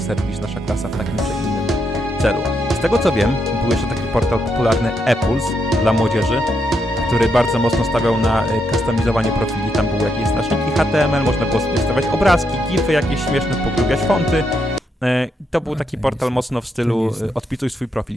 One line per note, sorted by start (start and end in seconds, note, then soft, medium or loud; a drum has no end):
0.00 0.15 G#1 loud
0.00 0.16 F#3 medium
0.00 1.21 F#3 medium
0.00 1.21 G#3 soft
0.00 0.17 B3 medium
0.00 0.65 B3 medium
0.00 0.17 E4 medium
0.00 1.21 E4 medium
0.00 0.17 G#4 medium
0.00 0.64 B4 medium
0.17 0.90 G#1 loud
0.17 0.41 F#3 medium
0.17 0.42 B3 medium
0.17 0.42 E4 medium
0.17 0.43 G#4 medium
0.17 kick loud
0.17 closed hi-hat medium
0.42 0.66 F#3 medium
0.42 0.66 B3 medium
0.42 0.67 E4 medium
0.42 0.68 G#4 medium
0.42 closed hi-hat medium
0.67 0.92 F#3 medium
0.67 0.92 B3 medium
0.67 0.93 E4 medium
0.67 0.93 G#4 medium
0.67 kick loud
0.67 snare medium
0.67 closed hi-hat medium
0.93 1.17 E1 medium
0.93 1.18 F#3 medium
0.93 1.19 B3 medium
0.93 1.19 E4 medium
0.93 1.19 G#4 medium
0.93 closed hi-hat medium
0.93 mid tom medium
1.06 floor tom medium
1.18 1.66 F#1 loud
1.18 1.44 C#4 medium
1.18 4.42 G#4 medium
1.18 1.71 C#5 medium
1.18 4.42 G#5 medium
1.18 kick loud
1.18 closed hi-hat medium
1.18 crash medium
1.44 2.16 F#3 medium
1.44 2.16 A#3 medium
1.44 1.94 C#4 medium
1.44 closed hi-hat medium
1.69 2.41 F#1 loud
1.69 1.93 D#4 medium
1.69 1.92 D#5 medium
1.69 kick loud
1.69 snare loud
1.69 closed hi-hat medium
1.94 2.19 C#4 medium
1.94 2.20 C#5 medium
1.94 closed hi-hat medium
1.94 floor tom medium
2.20 2.44 D#4 medium
2.20 2.46 D#5 medium
2.20 kick loud
2.20 closed hi-hat loud
2.45 2.68 C#2 loud
2.45 2.68 F#3 soft
2.45 2.68 A#3 soft
2.45 2.92 C#4 medium
2.45 2.94 C#5 medium
2.45 closed hi-hat medium
2.70 2.94 A#1 loud
2.70 kick loud
2.70 snare loud
2.70 closed hi-hat medium
2.95 3.19 E1 loud
2.95 3.19 C#4 medium
2.95 3.19 C#5 medium
2.95 closed hi-hat medium
2.95 floor tom medium
3.21 3.68 F#1 medium
3.21 3.93 F#3 medium
3.21 3.45 A#3 medium
3.21 3.71 C#4 medium
3.21 3.45 A#4 medium
3.21 kick loud
3.21 closed hi-hat medium
3.46 3.70 A#3 medium
3.46 3.72 A#4 medium
3.46 closed hi-hat medium
3.71 4.18 F#1 loud
3.71 4.19 C#4 medium
3.71 4.23 C#5 medium
3.71 kick loud
3.71 snare loud
3.71 closed hi-hat medium
3.97 closed hi-hat medium
3.97 floor tom medium
4.22 4.93 F#1 loud
4.22 4.69 A#3 medium
4.22 4.71 A#4 medium
4.22 kick loud
4.22 closed hi-hat loud
4.47 5.21 F#4 medium
4.47 5.21 F#5 medium
4.47 closed hi-hat medium
4.72 5.07 A#3 medium
4.72 5.07 A#4 medium
4.72 kick loud
4.72 snare loud
4.72 closed hi-hat loud
4.97 closed hi-hat medium
4.97 floor tom medium
5.22 5.69 F#1 loud
5.22 5.47 C#4 medium
5.22 8.95 A#4 medium
5.22 5.74 C#5 medium
5.22 8.96 A#5 loud
5.22 kick loud
5.22 closed hi-hat loud
5.47 6.19 F#3 medium
5.47 6.19 A#3 medium
5.47 5.98 C#4 medium
5.47 closed hi-hat medium
5.72 6.44 F#1 loud
5.72 5.96 D#4 medium
5.72 5.96 D#5 loud
5.72 kick loud
5.72 snare loud
5.72 closed hi-hat medium
5.98 6.22 C#4 medium
5.98 6.21 C#5 medium
5.98 closed hi-hat medium
5.98 floor tom medium
6.22 6.46 D#4 medium
6.22 6.46 D#5 loud
6.22 kick loud
6.22 closed hi-hat loud
6.47 6.71 C#2 medium
6.47 6.95 C#4 medium
6.47 6.95 C#5 loud
6.47 closed hi-hat medium
6.72 6.96 A#1 loud
6.72 kick loud
6.72 snare loud
6.72 closed hi-hat medium
6.97 7.21 E1 loud
6.97 7.04 C#4 medium
6.97 7.03 C#5 medium
6.97 closed hi-hat medium
6.97 floor tom medium
7.22 7.70 F#1 medium
7.22 7.46 A#3 medium
7.22 7.46 A#4 medium
7.22 kick loud
7.22 closed hi-hat loud
7.48 7.72 A#3 medium
7.48 7.74 A#4 medium
7.48 closed hi-hat medium
7.73 8.20 F#1 loud
7.73 7.97 C#4 medium
7.73 8.25 C#5 medium
7.73 kick loud
7.73 snare loud
7.73 closed hi-hat medium
7.97 8.70 F#3 medium
7.97 8.22 A#3 soft
7.97 8.70 C#4 medium
7.97 closed hi-hat medium
7.97 floor tom medium
8.23 8.95 F#1 loud
8.23 8.70 A#3 medium
8.23 8.72 A#4 medium
8.23 kick loud
8.23 closed hi-hat loud
8.48 closed hi-hat medium
8.73 9.09 A#3 medium
8.73 9.09 A#4 loud
8.73 kick loud
8.73 snare loud
8.73 closed hi-hat medium
8.98 9.71 G#1 loud
8.98 12.98 G#4 medium
8.98 12.98 G#5 medium
8.98 kick loud
8.98 closed hi-hat medium
8.98 floor tom medium
9.23 9.49 G#2 medium
9.23 9.49 D#3 medium
9.23 9.96 G#3 medium
9.23 9.47 G#3 medium
9.23 9.48 B3 loud
9.23 9.96 B3 soft
9.23 9.72 C#4 medium
9.23 9.48 D#4 medium
9.23 9.73 D#4 medium
9.23 9.49 G#4 loud
9.23 9.76 C#5 medium
9.23 closed hi-hat medium
9.48 10.00 G#3 medium
9.48 10.00 B3 medium
9.48 10.00 D#4 medium
9.48 10.01 G#4 medium
9.48 closed hi-hat medium
9.74 10.47 G#1 loud
9.74 9.98 D#4 medium
9.74 10.00 D#5 loud
9.74 kick loud
9.74 snare loud
9.74 closed hi-hat medium
10.00 10.49 G#3 medium
10.00 10.50 B3 medium
10.00 10.24 C#4 medium
10.00 10.50 D#4 medium
10.00 10.51 G#4 medium
10.00 10.26 C#5 medium
10.00 closed hi-hat medium
10.00 floor tom medium
10.25 10.49 D#4 medium
10.25 10.49 D#5 loud
10.25 kick loud
10.25 closed hi-hat medium
10.50 10.74 D#2 loud
10.50 10.74 G#3 medium
10.50 10.75 B3 medium
10.50 10.98 C#4 medium
10.50 10.75 D#4 medium
10.50 10.76 G#4 medium
10.50 10.99 C#5 loud
10.50 closed hi-hat medium
10.75 10.99 G#2 loud
10.75 10.99 G#3 medium
10.75 11.00 B3 medium
10.75 11.00 D#4 medium
10.75 11.01 G#4 medium
10.75 kick loud
10.75 snare loud
10.75 closed hi-hat medium
11.01 11.24 F#1 loud
11.01 11.25 G#3 medium
11.01 12.98 G#3 medium
11.01 11.25 B3 medium
11.01 11.25 C#4 medium
11.01 11.76 D#4 medium
11.01 11.25 D#4 medium
11.01 11.26 G#4 medium
11.01 11.27 C#5 medium
11.01 closed hi-hat medium
11.01 floor tom medium
11.25 11.73 G#1 loud
11.25 11.51 G#2 medium
11.25 11.51 D#3 medium
11.25 11.50 G#3 loud
11.25 11.50 B3 loud
11.25 11.50 B3 medium
11.25 11.51 D#4 medium
11.25 11.51 G#4 medium
11.25 11.49 B4 medium
11.25 kick loud
11.25 closed hi-hat medium
11.51 12.01 G#3 medium
11.51 12.02 B3 medium
11.51 11.75 B3 medium
11.51 12.01 D#4 medium
11.51 12.03 G#4 medium
11.51 11.77 B4 medium
11.51 closed hi-hat medium
11.76 12.23 G#1 loud
11.76 12.23 D#4 medium
11.76 12.23 D#5 loud
11.76 kick loud
11.76 snare loud
11.76 closed hi-hat medium
12.01 12.52 G#3 medium
12.01 12.52 B3 medium
12.01 12.52 D#4 medium
12.01 12.54 G#4 medium
12.01 closed hi-hat medium
12.01 floor tom medium
12.27 12.99 G#1 loud
12.27 12.74 B3 medium
12.27 12.76 B4 loud
12.27 kick loud
12.27 closed hi-hat loud
12.52 12.75 G#3 medium
12.52 12.76 B3 medium
12.52 12.76 D#4 medium
12.52 12.77 G#4 medium
12.52 closed hi-hat medium
12.76 13.01 G#3 medium
12.76 13.01 B3 medium
12.76 13.12 B3 medium
12.76 13.02 D#4 medium
12.76 13.02 G#4 medium
12.76 13.12 B4 loud
12.76 kick loud
12.76 snare loud
12.76 closed hi-hat medium
13.01 13.74 G#1 loud
13.01 13.26 F#3 medium
13.01 13.27 B3 medium
13.01 13.27 E4 medium
13.01 14.78 F#4 medium
13.01 13.27 G#4 medium
13.01 14.78 F#5 medium
13.01 kick loud
13.01 closed hi-hat medium
13.01 floor tom medium
13.26 13.52 G#2 medium
13.26 13.52 E3 medium
13.26 13.50 F#3 loud
13.26 13.51 B3 medium
13.26 13.74 C#4 medium
13.26 13.51 E4 medium
13.26 13.52 G#4 loud
13.26 13.79 C#5 loud
13.26 closed hi-hat medium
13.51 14.01 F#3 medium
13.51 14.01 B3 medium
13.51 14.02 E4 medium
13.51 14.02 G#4 medium
13.51 closed hi-hat medium
13.77 14.49 G#1 loud
13.77 14.11 F#3 medium
13.77 14.11 G#3 medium
13.77 14.02 D#4 medium
13.77 14.11 E4 medium
13.77 14.04 D#5 loud
13.77 kick loud
13.77 snare loud
13.77 closed hi-hat medium
14.02 14.52 F#3 medium
14.02 14.52 B3 medium
14.02 14.26 C#4 medium
14.02 14.53 E4 medium
14.02 14.53 G#4 medium
14.02 14.26 C#5 medium
14.02 closed hi-hat medium
14.02 floor tom medium
14.27 14.51 D#4 medium
14.27 14.51 D#5 loud
14.27 kick loud
14.27 closed hi-hat loud
14.52 14.76 B1 medium
14.52 14.76 F#3 medium
14.52 14.77 B3 medium
14.52 14.78 C#4 medium
14.52 14.77 E4 medium
14.52 14.78 G#4 medium
14.52 14.78 C#5 loud
14.52 closed hi-hat medium